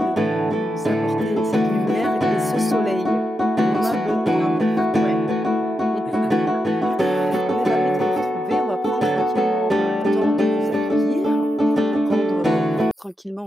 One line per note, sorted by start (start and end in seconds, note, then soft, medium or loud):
0.00 0.17 B3 soft
0.00 0.16 E4 soft
0.00 0.16 F#4 soft
0.16 0.50 A2 medium
0.16 0.50 D3 medium
0.16 0.49 E3 medium
0.16 0.50 A3 medium
0.16 0.51 E4 medium
0.16 0.51 A4 medium
0.50 0.84 E3 medium
0.50 0.85 A3 medium
0.50 0.85 E4 medium
0.50 0.85 A4 medium
0.85 1.19 A2 medium
0.85 1.19 D3 medium
0.85 1.17 E3 medium
0.85 1.18 A3 medium
0.85 1.19 E4 medium
0.85 1.20 A4 medium
1.18 1.36 E3 medium
1.18 1.36 A3 medium
1.18 1.35 E4 medium
1.18 1.35 A4 medium
1.36 1.52 E3 soft
1.36 1.52 A3 soft
1.36 1.53 E4 soft
1.36 1.53 A4 medium
1.53 1.87 D3 medium
1.53 1.86 E3 medium
1.53 1.87 A3 medium
1.53 1.88 E4 medium
1.53 1.88 F#4 medium
1.87 2.04 E3 medium
1.87 2.05 A3 medium
1.87 2.04 E4 medium
1.87 2.02 F#4 medium
2.03 2.20 A3 soft
2.03 2.20 E4 soft
2.03 2.21 F#4 medium
2.21 2.55 D3 medium
2.21 2.53 E3 medium
2.21 2.54 A3 medium
2.21 2.55 E4 medium
2.21 2.56 F#4 medium
2.54 2.72 E3 medium
2.54 2.73 A3 medium
2.54 2.71 E4 medium
2.54 2.70 F#4 medium
2.71 3.07 A3 medium
2.71 3.05 E4 medium
2.71 3.04 F#4 medium
3.05 3.40 A3 soft
3.05 3.39 E4 soft
3.05 3.38 F#4 medium
3.39 3.57 A3 soft
3.39 3.57 E4 soft
3.39 3.57 F#4 medium
3.57 3.75 D3 medium
3.57 3.75 E3 medium
3.57 3.75 A3 medium
3.57 3.75 E4 medium
3.57 3.73 F#4 medium
3.75 3.91 A3 soft
3.75 3.92 E4 medium
3.75 3.92 F#4 medium
3.91 4.09 E3 medium
3.91 4.09 A3 medium
3.91 4.09 E4 medium
3.91 4.07 F#4 medium
4.08 4.26 A3 soft
4.08 4.26 E4 medium
4.08 4.26 F#4 medium
4.26 4.60 D3 medium
4.26 4.58 E3 medium
4.26 4.59 A3 medium
4.26 4.60 E4 medium
4.26 4.61 F#4 loud
4.60 4.77 E3 medium
4.60 4.77 A3 medium
4.60 4.77 E4 medium
4.60 4.76 F#4 medium
4.77 4.94 A3 soft
4.77 4.94 E4 medium
4.77 4.94 F#4 medium
4.94 5.28 D3 medium
4.94 5.27 E3 medium
4.94 5.28 A3 medium
4.94 5.28 E4 medium
4.94 5.29 F#4 medium
5.28 5.45 E3 medium
5.28 5.46 A3 medium
5.28 5.45 E4 medium
5.28 5.43 F#4 medium
5.45 5.80 A3 soft
5.45 5.79 E4 medium
5.45 5.78 F#4 medium
5.79 6.14 A3 soft
5.79 6.13 E4 medium
5.79 6.12 F#4 medium
6.13 6.30 A3 soft
6.13 6.30 E4 medium
6.13 6.30 F#4 medium
6.30 6.48 D3 medium
6.30 6.48 E3 medium
6.30 6.48 A3 medium
6.30 6.47 E4 medium
6.30 6.46 F#4 loud
6.47 6.64 A3 soft
6.47 6.65 E4 medium
6.47 6.65 F#4 medium
6.65 6.82 E3 medium
6.65 6.82 A3 medium
6.65 6.82 E4 medium
6.65 6.80 F#4 medium
6.82 6.99 A3 soft
6.82 6.99 E4 medium
6.82 6.99 F#4 medium
6.99 7.33 D3 medium
6.99 7.31 F#3 medium
6.99 7.32 B3 medium
6.99 7.32 F#4 medium
6.99 7.33 A4 loud
7.32 7.50 F#3 medium
7.32 7.50 B3 medium
7.32 7.49 F#4 medium
7.32 7.48 A4 medium
7.49 7.65 B3 medium
7.49 7.65 F#4 medium
7.49 7.65 A4 medium
7.65 8.00 D3 medium
7.65 7.98 F#3 medium
7.65 7.99 B3 medium
7.65 7.99 F#4 medium
7.65 8.00 A4 medium
7.99 8.17 F#3 medium
7.99 8.18 B3 medium
7.99 8.17 F#4 medium
7.99 8.15 A4 medium
8.16 8.52 B3 medium
8.16 8.51 F#4 medium
8.16 8.50 A4 medium
8.51 8.86 B3 soft
8.51 8.85 F#4 medium
8.51 8.83 A4 medium
8.84 9.01 B3 soft
8.84 9.01 F#4 medium
8.84 9.02 A4 medium
9.01 9.20 D3 medium
9.01 9.20 F#3 medium
9.01 9.19 B3 medium
9.01 9.18 F#4 medium
9.01 9.17 A4 loud
9.18 9.35 B3 medium
9.18 9.36 F#4 medium
9.18 9.36 A4 medium
9.35 9.70 F#3 medium
9.35 9.70 B3 medium
9.35 9.71 F#4 medium
9.35 9.70 A4 medium
9.70 10.03 G3 medium
9.70 10.04 A3 medium
9.70 10.05 D4 medium
9.70 10.06 A4 medium
10.04 10.22 G3 medium
10.04 10.23 A3 medium
10.04 10.22 D4 medium
10.04 10.20 A4 medium
10.21 10.38 A3 soft
10.21 10.38 D4 medium
10.21 10.38 A4 medium
10.38 10.71 G3 medium
10.38 10.72 A3 medium
10.38 10.73 D4 medium
10.38 10.73 A4 medium
10.72 10.90 G3 medium
10.72 10.91 A3 medium
10.72 10.90 D4 medium
10.72 10.89 A4 medium
10.90 11.26 A3 soft
10.90 11.24 D4 medium
10.90 11.23 A4 medium
11.24 11.60 A3 soft
11.24 11.59 D4 medium
11.24 11.57 A4 medium
11.59 11.75 A3 soft
11.59 11.76 D4 medium
11.59 11.76 A4 medium
11.76 11.94 G3 medium
11.76 11.94 A3 medium
11.76 11.93 D4 medium
11.76 11.92 A4 medium
11.93 12.10 A3 soft
11.93 12.11 D4 medium
11.93 12.11 A4 medium
12.10 12.44 G3 medium
12.10 12.44 A3 medium
12.10 12.45 D4 medium
12.10 12.45 A4 medium
12.44 12.79 D3 medium
12.44 12.76 E3 medium
12.44 12.77 A3 medium
12.44 12.78 E4 medium
12.44 12.79 F#4 medium
12.78 12.91 E3 medium
12.78 12.91 A3 medium
12.78 12.91 E4 medium
12.78 12.91 F#4 medium